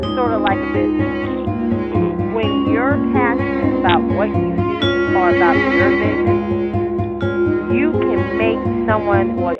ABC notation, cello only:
X:1
M:5/4
L:1/8
Q:1/4=125
K:Db
V:1 name="Cello"
A, C D E D C B, A, F, =G, | A, C B, C D C B, A, F, F | D6 A,3 z | A,2 B, C D C B, A, B, C |]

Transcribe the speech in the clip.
sort of like a business. Mm-hmm. When you're passionate about what you do or about your vision, you can make someone. Well,